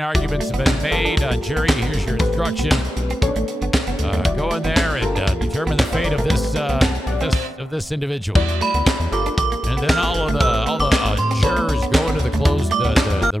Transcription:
0.15 E1 G3 E4 F#4 D5, kick, closed hi-hat
0.28 muted clean electric guitar stroke, closed hi-hat
0.40 A3, closed hi-hat
0.54 G1 B3, closed hi-hat
0.66 A1 D4, kick, snare, clap
0.80 closed hi-hat
0.91 G1 F4 G4 A4 A#4, muted clean electric guitar stroke, closed hi-hat
1.05 D4, closed hi-hat
1.17 kick, closed hi-hat
1.31 B1 A#3, closed hi-hat
1.43 muted clean electric guitar stroke, closed hi-hat
1.56 A#1 B3, closed hi-hat
1.69 kick, snare, clap
1.82 A1 B3, closed hi-hat
1.94 G1, muted clean electric guitar stroke, closed hi-hat
2.08 G#1 A3, closed hi-hat
2.19 A1 A3 C4 G4 B4, kick, closed hi-hat
2.33 muted clean electric guitar stroke, closed hi-hat
2.45 A3, closed hi-hat
2.59 B1 B3, closed hi-hat
2.71 C2 C4, kick, snare, clap
2.85 closed hi-hat
2.97 B1, muted clean electric guitar stroke, closed hi-hat
3.10 C4, closed hi-hat
3.21 B1 B3 C#4 A4 C#5, kick, closed hi-hat
3.28 D4
3.36 A1 A3, closed hi-hat
3.48 muted clean electric guitar stroke, closed hi-hat
3.62 G1 B3, closed hi-hat
3.74 kick, snare, clap
3.87 F#1 B3, closed hi-hat
3.99 D2, muted clean electric guitar stroke, closed hi-hat
4.13 D#2 A3, closed hi-hat
4.25 E1 G3 E4 F#4 D5, kick, closed hi-hat
4.38 muted clean electric guitar stroke, closed hi-hat
4.51 A3, closed hi-hat
4.64 G1 B3, closed hi-hat
4.76 A1 D4, kick, snare, clap
4.90 closed hi-hat
5.01 G1 F4 G4 A4 A#4, muted clean electric guitar stroke, closed hi-hat
5.15 D4, closed hi-hat
5.27 kick, closed hi-hat
5.41 B1 A#3, closed hi-hat
5.53 muted clean electric guitar stroke, closed hi-hat
5.66 A#1 B3, closed hi-hat
5.79 D5 F5, kick, snare, clap
5.92 A1 B3 C5 E5, closed hi-hat
6.04 G1 A#4 D5, muted clean electric guitar stroke, closed hi-hat
6.17 G#1 A3 G4 A#4, closed hi-hat
6.30 A1 A3 B3 G4 B4, kick, closed hi-hat
6.36 C4
6.43 muted clean electric guitar stroke, closed hi-hat
6.56 A3, closed hi-hat
6.69 B1 B3, closed hi-hat
6.81 C2 C4 F#5 A5, kick, snare, clap
6.95 closed hi-hat
7.07 B1 D5 F#5, muted clean electric guitar stroke, closed hi-hat
7.20 C4 C5 E5, closed hi-hat
7.33 kick, crash
8.35 E2 G3 E4 F#4 D5, kick, crash
8.49 muted clean electric guitar stroke, closed hi-hat
8.61 A3 B5, closed hi-hat
8.74 D2 B3, closed hi-hat
8.86 D4, kick, snare, clap
9.00 E2, closed hi-hat
9.12 G1 F4 G4 A4 A#4 D6, muted clean electric guitar stroke, closed hi-hat
9.26 D4, closed hi-hat
9.38 A#1 D6, kick, closed hi-hat
9.52 A#3, closed hi-hat
9.63 A#1, muted clean electric guitar stroke, closed hi-hat
9.77 B3, closed hi-hat
9.89 F6, kick, snare, clap
10.03 A1 B3, closed hi-hat
10.14 G1, muted clean electric guitar stroke, closed hi-hat
10.28 G#1 A3, closed hi-hat
10.40 A1 A3 C4 G4 B4 E6, kick, closed hi-hat
10.54 muted clean electric guitar stroke, closed hi-hat
10.66 A3, closed hi-hat
10.79 G1 B3 D6, closed hi-hat
10.92 C4, kick, snare, clap
11.05 A1, closed hi-hat
11.17 A2 C6, muted clean electric guitar stroke, closed hi-hat
11.31 C4, closed hi-hat
11.43 B1 B3 D4 A4 C#5 B5, kick, closed hi-hat
11.56 A3, closed hi-hat
11.68 B1, muted clean electric guitar stroke, closed hi-hat
11.82 B3, closed hi-hat
11.94 kick, snare, clap
12.07 A1 B3, closed hi-hat
12.19 D2, muted clean electric guitar stroke, closed hi-hat
12.33 D#2 A3, closed hi-hat
12.45 E2 G3 E4 F#4 D5, kick, closed hi-hat
12.58 muted clean electric guitar stroke, closed hi-hat
12.71 A3 D6, closed hi-hat
12.84 D2 B3, closed hi-hat
12.96 D4, kick, snare, clap
13.10 E2, closed hi-hat
13.21 G1 A#3 F4 G4 A#4 F6, muted clean electric guitar stroke, closed hi-hat

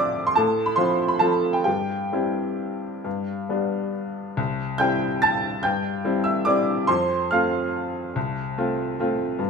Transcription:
Already playing: A2 F3 C4 F4 C5 D5 E5 C6 D6 E6
0.27 C6
0.36 A2 A4 A5
0.66 B5
0.76 F3 C4 F4 C5 C6
1.08 B5
1.19 F3 C4 F4 A4 A5
1.53 G5
1.64 G2 G4 G5
2.12 G3 C4 E4
3.04 G2
3.49 G3 B3 D4
4.37 C2
4.78 G3 C4 E4 G5 G6
5.22 A5 A6
5.63 G2 G5 G6
6.04 G3 C4 E4
6.24 E5 E6
6.45 G3 C4 E4 D5 D6
6.87 F2 C5 C6
7.31 A3 C4 F4 F5 F6
8.16 C2
8.58 A3 C4 F4
8.99 A3 C4 F4
9.39 G2

